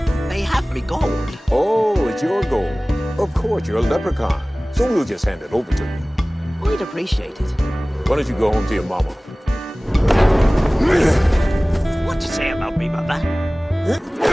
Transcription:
Already playing: E4
0.06 C#2 A3 B3 D4 F#4 A4 B4, kick, closed hi-hat
0.54 B1, kick, cross-stick
0.82 B2 F#3
1.01 A1 A3 B3 D4 F#4 A4 B4, kick, open hi-hat
1.28 B2 F#3, cross-stick
1.48 D4, kick, hi-hat pedal
1.75 B2 F#3
1.95 A3 B3 D4 F#4 A4 B4, kick, closed hi-hat
2.22 B2 F#3
2.42 F#1, kick, cross-stick
2.70 B2 F#3
2.89 D2 A3 B3 D4 F#4 A4 B4, kick, open hi-hat
3.16 B3 D4
3.36 E2, kick, hi-hat pedal
3.63 E2 B2
3.83 G3 B3 D4 E4 G4 D5, kick, closed hi-hat
4.11 C#2
4.30 kick, cross-stick
4.57 E2 B2
4.76 G3 B3 D4 E4 G4, kick, open hi-hat
5.05 E2 B2
5.24 kick, hi-hat pedal
5.51 E2 B2
5.70 D2 G3 B3 D4 E4 G4, kick, closed hi-hat
5.98 E2 B2
6.18 E2, kick, cross-stick
6.45 E2 B2
6.65 G3 B3 D4 E4 G4, kick, open hi-hat
6.92 D4 E4
7.12 kick, hi-hat pedal
7.40 B1 B2 F#3
7.59 C#2 A3 B3 D4 F#4, kick, closed hi-hat
8.06 B1, kick, cross-stick
8.34 B2 F#3
8.53 A1 A3 B3 D4 F#4, kick, open hi-hat
8.80 B2 F#3
9.00 kick, hi-hat pedal
9.27 B2 F#3
9.46 A3 B3 D4 F#4, kick, open hi-hat
9.74 B2 F#3
9.94 F#1, kick, cross-stick, hi-hat pedal
10.22 B2 F#3
10.40 D2 A3 B3 D4 F#4, kick, open hi-hat
10.69 B2 F#3
10.88 E2 B3
11.16 E2 B2
11.34 G3 B3 D4 E4 G4
11.63 E2
11.85 E4
12.10 E2 B2
12.29 G3 B3 D4 E4 G4
12.57 E2 B2
12.76 E3 D4
13.04 E2 B2
13.22 E2 G3 B3 D4 E4 G4
13.51 E2 B2
13.70 F#2 E4

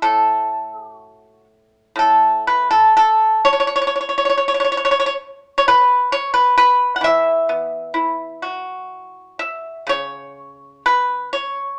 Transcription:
0.02 A2 A4
0.72 G#4
0.84 G4
0.96 F#4
1.96 A2 A4
2.47 B4
2.71 A4
2.97 A4
3.45 C#5
3.53 C#5
3.60 C#5
3.67 C#5
3.76 C#5
3.82 C#5
3.87 C#5
3.96 C#5
4.01 C#5
4.09 C#5
4.18 C#5
4.25 C#5
4.30 C#5
4.38 C#5
4.48 C#5
4.54 C#5
4.60 C#5
4.65 C#5
4.72 C#5
4.77 C#5
4.85 C#5
4.91 C#5
5.00 C#5
5.06 C#5
5.58 C#5
5.68 B4
6.12 C#5
6.34 B4
6.58 B4
6.96 F#5
7.01 E3 E5
7.49 B3
7.94 E4
8.42 F#4
9.39 E5
9.87 C#3 C#5
10.86 B4
11.33 C#5

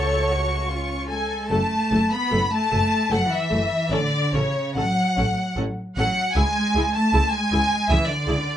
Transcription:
Already playing: C#2 A3 F#4 A4 C#5 C#6
0.30 F#4
0.69 C#4 F4
1.08 G#3 A4 G#5
1.50 F#1 A3 A4 A5
1.91 F#1 A3 A4
2.12 B3 B5
2.30 F#1 A3 A4
2.52 A3 A5
2.71 F#1 A3 A4
3.10 F#1 F#3 A3 A4 F#5
3.32 E3 E5
3.50 F#1 A3 A4
3.90 A1 D3 C#4 A4 D5
4.33 A1 C#3 C#4 A4 C#5
4.75 A1 F#3 C#4 A4 F#5
5.17 A1 C#4 A4
5.57 A1 C#4 A4
5.97 A1 F#3 C#4 A4 F#5
6.35 C#2 G#3 E4 G#4 G#5
6.75 C#2 E4 G#4
6.95 A3 A5
7.13 C#2 E4 G#4
7.33 G#3 G#5
7.51 C#2 E4 G#4
7.89 C#2 E3 E4 G#4 E5
8.08 D3 D5
8.27 C#2 E4 G#4

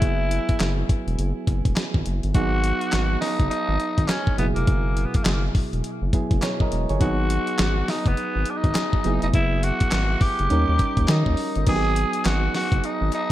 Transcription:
Already playing: F#3 B3 E4 G#4
0.02 F#1, kick, closed hi-hat
0.31 closed hi-hat
0.49 kick, closed hi-hat
0.60 F#1, snare, clap, closed hi-hat
0.89 kick, closed hi-hat
1.07 E1, closed hi-hat
1.19 F#1, closed hi-hat
1.47 F#1, kick, closed hi-hat
1.65 E1, kick, closed hi-hat
1.76 snare, clap, closed hi-hat
1.94 G#1, kick
2.06 F#1, closed hi-hat
2.23 G1, closed hi-hat
2.34 G#1 F#3 B3 D#4 F#4 G#4, kick, closed hi-hat
2.64 closed hi-hat
2.81 closed hi-hat
2.92 G#1, snare, clap, closed hi-hat
3.21 D#4, snare, open hi-hat
3.40 F#1, kick, closed hi-hat
3.50 D#4, closed hi-hat
3.69 G#1
3.80 closed hi-hat
3.98 G#1, kick, closed hi-hat
4.08 C#4, snare, clap, closed hi-hat
4.27 kick
4.38 F#1 B2 F#3 B3 E4 G#4, closed hi-hat
4.55 F1 A#3, closed hi-hat
4.67 F#1, kick, closed hi-hat
4.97 closed hi-hat
5.06 B3
5.14 A#3, kick, closed hi-hat
5.23 F#1 G#3, snare, clap, closed hi-hat
5.33 A#3
5.55 kick, open hi-hat
5.73 E1, closed hi-hat
5.84 closed hi-hat
6.02 F#1
6.13 F#3 B3 E4 G#4, kick, closed hi-hat
6.31 F#1, kick, closed hi-hat
6.42 G#4 C#5, snare, clap, closed hi-hat
6.60 A#4 D#5, kick
6.72 E1, closed hi-hat
6.89 G1 G#4 C#5, closed hi-hat
7.00 G#1 F#3 B3 D#4 F#4 G#4, kick, closed hi-hat
7.30 closed hi-hat
7.47 closed hi-hat
7.59 G#1, snare, clap, closed hi-hat
7.88 D#4, snare, open hi-hat
8.06 F#1 B3, kick, closed hi-hat
8.17 closed hi-hat
8.36 G#1
8.46 closed hi-hat
8.50 D4
8.57 D#4
8.64 G#1, kick, closed hi-hat
8.75 snare, clap, closed hi-hat
8.93 kick
9.04 F#1 F#3 B3 E4 G#4, closed hi-hat
9.22 F1 D#4, closed hi-hat
9.34 F#1 E4, kick, closed hi-hat
9.63 F#4, closed hi-hat
9.80 kick, closed hi-hat
9.92 G#1, snare, clap, closed hi-hat
10.21 G4, kick, open hi-hat
10.39 F#1, closed hi-hat
10.49 D#2 G3 C#4 D#4 A#4, closed hi-hat
10.69 D#2
10.79 kick, clap, closed hi-hat
10.97 D#2, kick, closed hi-hat
11.08 D#3 D#4, snare, clap, closed hi-hat
11.26 D#2, kick
11.37 open hi-hat
11.55 G1, closed hi-hat
11.67 G#1 F#3 B3 D#4 G4 G#4, kick, closed hi-hat, crash
11.76 G#4
11.96 closed hi-hat
12.13 closed hi-hat
12.25 G#1 F#4, snare, clap, closed hi-hat
12.54 F#4, snare, open hi-hat
12.72 F#1, kick, closed hi-hat
12.84 D#4, closed hi-hat
13.01 G#1
13.12 D#4, clap, closed hi-hat

